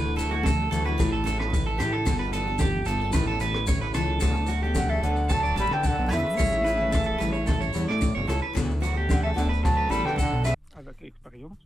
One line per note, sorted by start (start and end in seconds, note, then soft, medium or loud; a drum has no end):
0.00 0.69 D2 loud
0.00 0.16 B4 medium
0.16 0.31 E3 medium
0.16 0.31 A3 medium
0.16 0.31 E4 medium
0.16 0.30 F#4 medium
0.16 0.30 A4 medium
0.16 closed hi-hat medium
0.16 muted conga soft
0.16 maracas medium
0.31 0.49 A3 medium
0.31 0.48 E4 medium
0.31 0.44 F#4 medium
0.31 0.47 F#4 medium
0.43 0.70 A4 medium
0.43 kick medium
0.43 cross-stick medium
0.43 high conga medium
0.43 maracas medium
0.71 0.97 D2 medium
0.71 0.85 E3 medium
0.71 0.86 A3 medium
0.71 0.86 E4 medium
0.71 0.84 F#4 medium
0.71 0.85 A4 medium
0.71 closed hi-hat medium
0.71 maracas medium
0.85 0.97 A3 medium
0.85 0.99 E4 medium
0.85 0.98 F#4 medium
0.85 1.11 B4 medium
0.97 1.25 A1 loud
0.97 1.15 E3 medium
0.97 1.15 A3 medium
0.97 1.15 D4 medium
0.97 1.16 A4 medium
0.97 kick medium
0.97 cross-stick medium
0.97 muted conga soft
0.97 maracas medium
1.12 1.25 A4 medium
1.24 1.82 A1 loud
1.24 1.42 A3 medium
1.24 1.42 D4 medium
1.24 1.39 A4 medium
1.24 1.42 A4 medium
1.24 muted steel-string acoustic guitar stroke medium
1.24 closed hi-hat medium
1.24 high conga medium
1.24 maracas medium
1.39 1.65 B4 medium
1.39 cross-stick medium
1.50 kick medium
1.50 high conga medium
1.50 maracas medium
1.66 1.79 A4 medium
1.77 2.09 A2 loud
1.77 1.95 E3 medium
1.77 1.96 A3 medium
1.77 1.96 D4 medium
1.77 1.92 G4 medium
1.77 cross-stick medium
1.77 closed hi-hat medium
1.77 muted conga soft
1.77 maracas medium
1.93 2.18 A4 medium
2.05 2.84 G1 loud
2.05 2.22 B3 medium
2.05 2.23 D4 medium
2.05 2.23 A4 medium
2.05 kick medium
2.05 cross-stick medium
2.05 muted conga soft
2.05 maracas medium
2.19 2.32 B4 medium
2.32 2.47 B3 medium
2.32 2.48 D4 medium
2.32 2.59 A4 medium
2.32 2.47 A4 medium
2.32 closed hi-hat medium
2.32 muted conga soft
2.32 maracas medium
2.48 2.65 D4 soft
2.48 2.63 A4 medium
2.59 2.85 G4 medium
2.59 kick medium
2.59 cross-stick medium
2.59 high conga medium
2.59 maracas medium
2.85 3.12 G1 loud
2.85 3.01 B3 medium
2.85 3.12 A4 medium
2.85 closed hi-hat medium
2.85 maracas medium
2.90 3.02 D4 medium
2.90 3.00 A4 medium
3.01 3.16 D4 soft
3.01 3.14 A4 medium
3.12 3.40 A1 loud
3.12 3.31 E3 medium
3.12 3.31 A3 medium
3.12 3.27 B4 medium
3.12 kick medium
3.12 cross-stick medium
3.12 muted conga soft
3.12 high conga medium
3.12 maracas medium
3.17 3.32 D4 medium
3.17 3.32 A4 loud
3.27 3.40 A4 medium
3.40 3.96 A1 medium
3.40 3.57 E3 medium
3.40 3.58 A3 medium
3.40 3.58 D4 medium
3.40 3.66 B4 medium
3.40 closed hi-hat soft
3.40 maracas medium
3.44 3.59 A4 medium
3.55 cross-stick medium
3.67 3.81 C#5 medium
3.67 kick medium
3.67 high conga medium
3.67 maracas medium
3.81 3.94 B4 medium
3.94 4.20 C#2 loud
3.94 4.12 E3 medium
3.94 4.12 A3 medium
3.94 4.13 D4 medium
3.94 4.20 A4 medium
3.94 cross-stick medium
3.94 closed hi-hat medium
3.94 muted conga soft
3.94 maracas medium
3.98 4.13 A4 medium
4.20 4.99 D2 medium
4.20 4.38 F#3 medium
4.20 4.39 B3 medium
4.20 4.39 D4 medium
4.20 4.47 A4 medium
4.20 4.39 A4 medium
4.20 kick medium
4.20 cross-stick medium
4.20 maracas loud
4.46 4.62 F#3 medium
4.46 4.63 D4 medium
4.46 4.62 F#4 medium
4.46 closed hi-hat soft
4.46 muted conga soft
4.46 maracas medium
4.51 4.61 A4 medium
4.62 4.80 B3 soft
4.62 4.79 D4 soft
4.62 4.88 G4 medium
4.62 4.78 A4 medium
4.75 4.92 D3 medium
4.75 4.91 F#5 medium
4.75 kick medium
4.75 cross-stick medium
4.75 high conga medium
4.75 maracas loud
4.89 5.03 C#3 medium
4.89 5.15 A4 medium
4.89 5.03 E5 medium
5.03 5.54 D2 medium
5.03 5.33 D3 medium
5.03 5.19 F#3 medium
5.03 5.20 B3 medium
5.03 5.20 D4 medium
5.03 5.21 A4 medium
5.03 5.33 F#5 medium
5.03 closed hi-hat medium
5.16 maracas soft
5.29 5.58 F#3 medium
5.29 5.43 A4 medium
5.29 5.58 A5 loud
5.29 kick medium
5.29 cross-stick medium
5.29 muted conga soft
5.29 maracas medium
5.43 5.56 D5 medium
5.43 maracas soft
5.56 5.70 A1 medium
5.56 5.73 F#3 medium
5.56 5.74 G3 medium
5.56 5.74 B3 medium
5.56 5.74 D4 medium
5.56 5.82 A4 medium
5.56 5.75 A4 medium
5.56 5.75 B5 loud
5.56 closed hi-hat medium
5.56 high conga medium
5.56 maracas medium
5.71 5.97 D3 medium
5.71 5.88 E3 medium
5.71 5.88 G5 medium
5.71 cross-stick medium
5.83 6.12 D3 medium
5.83 6.09 A4 medium
5.83 6.12 F#5 medium
5.83 kick medium
5.83 high conga medium
5.83 maracas medium
5.99 6.11 B1 medium
6.10 6.25 E2 medium
6.10 6.27 F#3 medium
6.10 6.27 B3 medium
6.10 6.28 D4 medium
6.10 6.28 A4 medium
6.10 6.36 B4 medium
6.10 7.70 E5 medium
6.10 cross-stick medium
6.10 closed hi-hat soft
6.10 muted conga soft
6.10 maracas medium
6.15 7.71 C#3 medium
6.37 7.16 A1 medium
6.37 6.54 G3 medium
6.37 6.55 C#4 medium
6.37 6.54 E4 medium
6.37 6.55 A4 medium
6.37 6.63 C#5 medium
6.37 kick medium
6.37 cross-stick medium
6.37 muted conga soft
6.37 maracas medium
6.54 maracas soft
6.64 6.79 C#4 medium
6.64 6.79 E4 medium
6.64 6.76 A4 medium
6.64 6.90 B4 medium
6.64 closed hi-hat soft
6.64 muted conga soft
6.64 maracas medium
6.77 6.96 C#4 soft
6.77 6.94 A4 medium
6.92 7.05 A4 medium
6.92 kick medium
6.92 cross-stick medium
6.92 high conga medium
6.92 maracas medium
7.06 7.18 A4 medium
7.18 7.71 A1 medium
7.18 7.35 G3 medium
7.18 7.35 C#4 medium
7.18 7.36 E4 medium
7.18 7.37 A4 medium
7.18 7.32 B4 medium
7.18 closed hi-hat soft
7.18 maracas medium
7.33 7.45 C#5 medium
7.33 maracas soft
7.46 7.60 A4 medium
7.46 kick medium
7.46 cross-stick medium
7.46 muted conga soft
7.46 high conga medium
7.46 maracas medium
7.60 7.86 C#5 medium
7.60 maracas soft
7.73 7.88 E2 medium
7.73 7.90 G3 medium
7.73 7.90 C#4 medium
7.73 7.90 E4 medium
7.73 7.91 A4 medium
7.73 closed hi-hat soft
7.73 maracas medium
7.89 8.14 A2 medium
7.89 8.14 D5 medium
7.89 cross-stick medium
8.01 kick medium
8.01 high conga medium
8.01 maracas medium
8.15 8.27 G1 medium
8.15 8.27 C#5 medium
8.27 8.41 C#2 medium
8.27 8.44 G3 medium
8.27 8.44 C#4 medium
8.27 8.44 E4 medium
8.27 8.41 A4 medium
8.27 8.45 A4 medium
8.27 cross-stick medium
8.27 closed hi-hat soft
8.27 muted conga soft
8.27 maracas medium
8.42 8.54 B4 medium
8.53 8.71 F#3 medium
8.53 8.71 B3 medium
8.53 8.71 F#4 medium
8.53 8.71 A4 medium
8.53 muted clean electric guitar stroke medium
8.53 kick medium
8.53 cross-stick medium
8.53 muted conga soft
8.53 maracas medium
8.57 9.33 D2 loud
8.70 maracas soft
8.80 8.95 F#3 medium
8.80 8.96 B3 medium
8.80 8.95 F#4 medium
8.80 8.93 A4 medium
8.80 muted conga soft
8.80 maracas medium
8.85 closed hi-hat soft
8.95 9.22 G4 medium
8.95 9.11 A4 soft
8.95 muted steel-string acoustic guitar stroke soft
9.09 9.23 D3 medium
9.09 9.23 F#5 medium
9.09 kick medium
9.09 cross-stick medium
9.09 high conga medium
9.09 maracas medium
9.23 9.31 C#3 medium
9.23 9.49 A4 medium
9.23 9.29 E5 medium
9.34 9.88 D2 medium
9.34 9.49 D3 medium
9.34 9.52 F#3 medium
9.34 9.52 B3 medium
9.34 9.53 F#4 medium
9.34 9.53 A4 medium
9.34 9.42 F#5 medium
9.34 closed hi-hat soft
9.38 maracas medium
9.49 9.62 B4 medium
9.49 maracas soft
9.63 9.92 F#3 medium
9.63 9.92 A5 medium
9.63 muted clean electric guitar stroke medium
9.63 kick medium
9.63 cross-stick medium
9.63 muted conga soft
9.63 maracas medium
9.77 9.89 B4 medium
9.89 10.03 A1 medium
9.89 10.06 F#3 medium
9.89 10.08 G3 medium
9.89 10.07 B3 medium
9.89 10.07 F#4 medium
9.89 10.16 A4 medium
9.89 10.08 A4 medium
9.89 10.07 B5 loud
9.89 closed hi-hat medium
9.89 high conga medium
9.89 maracas medium
10.05 10.30 D3 medium
10.05 10.18 E3 medium
10.05 10.18 G5 medium
10.05 cross-stick medium
10.16 10.43 A4 medium
10.16 10.43 F#5 medium
10.16 kick medium
10.16 high conga medium
10.16 maracas medium
10.21 10.44 D3 medium
10.32 10.44 B1 medium
10.43 10.55 B1 medium
10.43 10.55 F#3 medium
10.43 10.55 B3 medium
10.43 10.55 F#4 medium
10.43 10.55 A4 medium
10.43 10.55 B4 medium
10.43 10.55 E5 medium
10.43 cross-stick medium
10.43 closed hi-hat medium
10.43 muted conga soft
10.43 maracas medium
10.48 10.55 C#3 medium